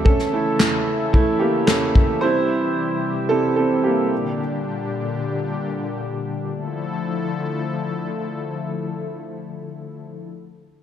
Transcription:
Already playing: analog synth pad A3 E5
0.05 analog synth pad C#3 E3 A4, upright piano C#4 A4, kick
0.19 snare
0.33 upright piano A3 C#4 E4
0.60 snare, clap
1.13 upright piano A3 E4, kick
1.39 upright piano A#3 G4
1.67 upright piano C#4 A4, snare, clap
1.95 kick
2.21 analog synth pad C3 G3 G4, upright piano G3 C4 E4 C5
3.29 upright piano G3 C4 E4 A4
3.56 upright piano C4 A4
3.83 upright piano A#3 G4
4.12 analog synth pad A#2 D3 D4 G4
6.55 analog synth pad D3 F3 A3 E4 A4

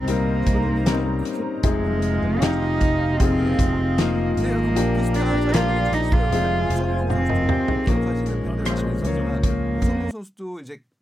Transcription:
Already playing: fretless electric bass C2, grand piano G2 G3 C4 D#4 A#4, cello C4, analog synth pad D#4 C5 A#5
0.08 grand piano G3 C4 D#4 A#4, cello A#3, closed hi-hat
0.46 fretless electric bass C2, kick, closed hi-hat
0.86 grand piano G3 C4 C#4 A#4, snare, closed hi-hat
0.93 grand piano D#4
1.25 closed hi-hat
1.63 fretless electric bass F1, grand piano C3 F3 C4 D#4 G#4, cello G#3, analog synth pad F4 D#5 F5, kick, closed hi-hat
2.02 closed hi-hat
2.22 fretless electric bass F1
2.42 fretless electric bass F1, grand piano F3 C4 D#4 G4, cello D#4, snare, closed hi-hat
2.81 kick, closed hi-hat
3.20 grand piano F3 C4 D#4 G#4, cello C4, kick, closed hi-hat
3.59 fretless electric bass F1, kick, closed hi-hat
3.98 grand piano F3 C4 D#4 F4, cello A#3, snare, closed hi-hat
4.37 fretless electric bass G#1, cello A#3, closed hi-hat
4.75 fretless electric bass A#1, grand piano A#2 F3 A#3 D4 G4, analog synth pad G4 D5 A#5, closed hi-hat
5.14 cello D4, closed hi-hat
5.34 fretless electric bass A#1
5.54 grand piano F3 A#3 D4 G4, cello F4, snare, closed hi-hat
5.92 fretless electric bass A#1, cello D#4, closed hi-hat
6.12 cello F4, kick
6.30 fretless electric bass F1, grand piano C3 F3 G#3 C4 G#4, analog synth pad F4 C5 G#5, closed hi-hat
6.70 fretless electric bass F1, closed hi-hat
7.10 cello C4, grand piano C5 F5, high tom
7.29 grand piano A#4 D#5, mid tom
7.48 grand piano G4 C5, mid tom
7.68 grand piano D#4 G#4, floor tom
7.87 fretless electric bass A#1, grand piano A#2 F3 A#3 C#4 A#4, cello A#3, kick, closed hi-hat
8.26 cello G#3, closed hi-hat
8.45 fretless electric bass A#1
8.65 grand piano F3 A#3 C#4 C5, cross-stick, closed hi-hat
9.03 fretless electric bass C#2, grand piano F3 A#3 C#4 C#5, cello A#3, closed hi-hat
9.43 grand piano F3 A#3 C#4 A#4, cello A#3, kick, closed hi-hat
9.82 fretless electric bass F2, kick, closed hi-hat

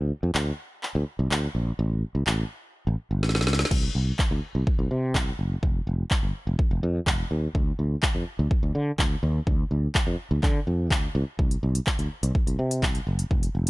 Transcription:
Already playing: fretless electric bass D2
0.23 fretless electric bass F2
0.35 fretless electric bass D2, clap
0.83 clap
0.95 fretless electric bass D2
1.19 fretless electric bass C2
1.31 fretless electric bass D2, clap
1.55 fretless electric bass A#1
1.79 fretless electric bass A1
2.15 fretless electric bass C#2
2.27 fretless electric bass A1, clap
2.87 fretless electric bass A1
3.11 fretless electric bass G1
3.23 fretless electric bass A1, snare
3.29 snare
3.35 snare
3.41 snare
3.47 fretless electric bass C#2, snare
3.53 snare
3.59 snare
3.65 snare
3.71 fretless electric bass C2, kick, crash
3.95 fretless electric bass C2
4.19 kick, clap
4.31 fretless electric bass D2
4.55 fretless electric bass C2
4.67 kick
4.79 fretless electric bass C2
4.91 fretless electric bass C3
5.15 fretless electric bass C2, kick, clap
5.39 fretless electric bass F#1
5.63 fretless electric bass F1, kick
5.87 fretless electric bass F1
6.11 kick, clap
6.23 fretless electric bass G1
6.47 fretless electric bass F1
6.59 kick
6.71 fretless electric bass F1
6.83 fretless electric bass F2
7.07 fretless electric bass F1, kick, clap
7.31 fretless electric bass D#2
7.55 fretless electric bass D2, kick
7.79 fretless electric bass D2
8.03 kick, clap
8.15 fretless electric bass F2
8.39 fretless electric bass D2
8.51 kick
8.63 fretless electric bass D2
8.75 fretless electric bass D3
8.99 fretless electric bass D2, kick, clap
9.23 fretless electric bass D#2
9.47 fretless electric bass D2, kick
9.71 fretless electric bass D2
9.95 kick, clap
10.07 fretless electric bass F2
10.31 fretless electric bass D2
10.43 fretless electric bass D3, kick, clap
10.67 fretless electric bass F2
10.91 fretless electric bass D2, kick, clap
11.15 fretless electric bass C#2
11.39 fretless electric bass C2, kick
11.51 closed hi-hat
11.63 fretless electric bass C2
11.75 closed hi-hat
11.87 kick, clap
11.99 fretless electric bass D2, closed hi-hat
12.23 fretless electric bass C2, closed hi-hat
12.35 kick
12.47 fretless electric bass C2, closed hi-hat
12.59 fretless electric bass C3
12.71 closed hi-hat
12.83 fretless electric bass C2, kick, clap
12.95 closed hi-hat
13.07 fretless electric bass F#1
13.19 closed hi-hat
13.31 fretless electric bass F1, kick
13.43 closed hi-hat
13.55 fretless electric bass F1

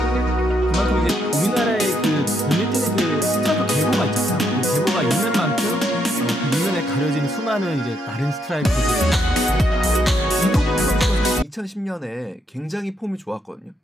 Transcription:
Already playing: sub bass B1, supersaw synth B3 D#4 F#4 A#4 D#5, ambient pad B3 D#4 A#5, analog synth lead F#4, synth texture D#6
0.03 synth arpeggio sound A#3
0.15 synth arpeggio sound B3
0.27 synth arpeggio sound F#3
0.38 synth arpeggio sound D#4
0.50 synth arpeggio sound D#4
0.62 synth arpeggio sound F#4
0.74 supersaw synth B3 D#4 F#4 A#4 D#5, synth arpeggio sound B4
0.85 analog synth lead A#4, synth arpeggio sound B4
0.97 synth arpeggio sound A#3
1.09 ambient pad G#2 G#3 B3 F#4 A#4, synth arpeggio sound F#3, supersaw synth B3 D#4 F#4 G#4 D#5, analog synth lead G#4, snare, closed hi-hat
1.21 synth arpeggio sound G#3
1.33 synth arpeggio sound B3, analog synth lead D#5, open hi-hat
1.45 synth arpeggio sound F#3, closed hi-hat
1.56 synth arpeggio sound G#3, snare, closed hi-hat
1.68 synth arpeggio sound B3
1.80 synth arpeggio sound F#3, supersaw synth B3 D#4 F#4 G#4 D#5, analog synth lead B4, open hi-hat
1.92 synth arpeggio sound G#3, closed hi-hat
2.04 synth arpeggio sound B3, analog synth lead B4, snare, closed hi-hat
2.16 synth arpeggio sound F#3
2.27 synth arpeggio sound G#3, open hi-hat
2.39 synth arpeggio sound B3, closed hi-hat
2.51 synth arpeggio sound F#3, snare, closed hi-hat
2.63 synth arpeggio sound G#3
2.75 synth arpeggio sound B3, analog synth lead A#4, open hi-hat
2.86 synth arpeggio sound F#3, closed hi-hat
2.98 synth arpeggio sound G#3, supersaw synth B3 D#4 F#4 G#4 D#5, analog synth lead G#4, ambient pad G#4, snare, closed hi-hat
3.10 synth arpeggio sound B3
3.22 synth arpeggio sound F#3, analog synth lead D#5, open hi-hat
3.34 synth arpeggio sound G#3, closed hi-hat
3.45 synth arpeggio sound B3, snare, closed hi-hat
3.57 synth arpeggio sound F#3
3.69 synth arpeggio sound G#3, supersaw synth B3 D#4 F#4 G#4 D#5, analog synth lead B4, open hi-hat
3.81 synth arpeggio sound B3, closed hi-hat
3.93 synth arpeggio sound F#3, analog synth lead B4, snare, closed hi-hat
4.04 synth arpeggio sound G#3
4.16 synth arpeggio sound B3, open hi-hat
4.28 synth arpeggio sound F#3, closed hi-hat
4.40 synth arpeggio sound G#3, snare, closed hi-hat
4.52 synth arpeggio sound B3
4.63 synth arpeggio sound F#3, analog synth lead B4, open hi-hat
4.75 synth arpeggio sound G#3, closed hi-hat
4.87 ambient pad A#2 A#3 C#4 F4 F5, synth arpeggio sound C#4, supersaw synth F4 A#4 C#5, analog synth lead A#4, snare, closed hi-hat
4.99 synth arpeggio sound F3
5.11 synth arpeggio sound A#3, analog synth lead F5, snare, open hi-hat
5.23 synth arpeggio sound C#4, closed hi-hat
5.34 synth arpeggio sound F3, snare, closed hi-hat
5.46 synth arpeggio sound A#3
5.58 synth arpeggio sound C#4, supersaw synth F4 A#4 C#5, analog synth lead C#5, snare, open hi-hat
5.70 synth arpeggio sound F3, closed hi-hat
5.81 synth arpeggio sound C#4, supersaw synth F4 A#4 C#5, analog synth lead C#5, snare, closed hi-hat
5.94 synth arpeggio sound F3
6.05 synth arpeggio sound A#3, snare, open hi-hat
6.17 synth arpeggio sound C#4, closed hi-hat
6.29 synth arpeggio sound F3, snare, closed hi-hat
6.41 synth arpeggio sound A#3
6.52 synth arpeggio sound C#4, supersaw synth F4 A#4 C#5, analog synth lead B4, snare, open hi-hat
6.64 synth arpeggio sound F3, closed hi-hat
8.65 sub bass G#1, synth arpeggio sound F#3 F#4, ambient pad G#3 D#4 F#4 A#4 B4, supersaw synth B3 D#4 F#4 G#4 D#5, analog synth lead D#5, synth pluck D#5, kick, closed hi-hat, crash
8.89 synth arpeggio sound F#4 F#5, open hi-hat
9.01 sub bass D#2, synth arpeggio sound F#3 F#4, analog synth lead C#5, closed hi-hat
9.12 synth pluck F#5, analog synth lead F#5, kick, clap, closed hi-hat
9.24 synth arpeggio sound F#4 F#5
9.36 synth arpeggio sound F#3 F#4, supersaw synth B3 D#4 F#4 G#4 D#5, finger snap, open hi-hat
9.48 sub bass G#1, closed hi-hat
9.60 synth arpeggio sound F#4 F#5, synth pluck D#5, analog synth lead D#5, kick, closed hi-hat
9.72 synth arpeggio sound F#3 F#4
9.83 sub bass B1, open hi-hat
9.95 synth arpeggio sound F#4 F#5, closed hi-hat
10.07 synth arpeggio sound F#3 F#4, synth pluck C#5, analog synth lead C#5, kick, clap, closed hi-hat
10.19 sub bass G#1
10.31 synth arpeggio sound F#4 F#5, open hi-hat
10.42 synth arpeggio sound F#3 F#4, closed hi-hat
10.54 sub bass G#1, supersaw synth B3 D#4 F#4 G#4 D#5, ambient pad G#4, synth pluck B4, analog synth lead B4, kick, closed hi-hat
10.66 synth arpeggio sound F#4 F#5
10.78 synth arpeggio sound F#3 F#4, open hi-hat
10.90 sub bass G#1, closed hi-hat
11.01 synth arpeggio sound F#4 F#5, synth pluck B4, analog synth lead B4, kick, clap, closed hi-hat
11.13 synth arpeggio sound F#3 F#4
11.25 supersaw synth B3 D#4 F#4 G#4 D#5, open hi-hat
11.37 sub bass G#1, synth arpeggio sound F#4 F#5, closed hi-hat

